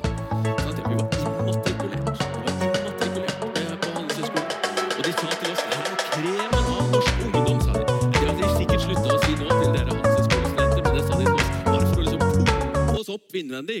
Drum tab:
CC |----------------|----------------|----------------|x---------------|
HH |-x-x-x-x-x-x-x-x|-xox-xox-xox-xox|-xox-xox-xox-xox|-xox-xox-xox-xox|
SH |----------------|----------------|xxxxxxxxxxxxxxxx|xxxxxxxxxxxxxxxx|
CP |----------------|----------------|----------------|----x-------x---|
SD |o---o---o---o---|o-o-o-o-o-o-o-o-|oooooooooooooo--|----o-------o---|
BD |o---o---o---o---|o---o---o---o---|o---o---o-------|o---o---o---o---|

CC |----------------|----------------|
HH |-xox-xox-xox-xox|-xox-xox-xox-xox|
SH |xxxxxxxxxxxxxxxx|xxxxxxxxxxxxxxxx|
CP |----x-------x---|----x-------x---|
SD |----o-------o---|----o-------o---|
BD |o---o---o---o---|o---o---o---o---|